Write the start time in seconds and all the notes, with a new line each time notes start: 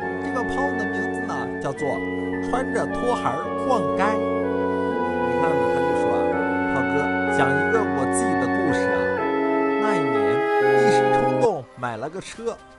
0.00 F#2 A3 F#4 F#5 A5
0.60 A3
1.18 A3
1.76 F#2 A3 B5
2.33 A3 A5
2.89 A3 D5 G#5 D6
3.43 F#2 A3 C#5 C#6
4.43 B4 B5
4.90 F2 B3 G#5
5.39 C#4
5.85 D4
6.32 F#2 C#4 A4 F#5 A5
7.26 G#4 G#5
7.73 C#4 F#4 F#5 A5
8.69 B4 B5
9.17 C#3 E4 A4 E5 A5
10.14 G#4 G#5
10.61 C3 D#4 F#5
11.06 G#5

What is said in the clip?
这个朋友的名字呢叫做穿着拖鞋逛街。你看呢，他就说啊，涛哥讲一个我自己的故事啊。那一年一时冲动买了个车，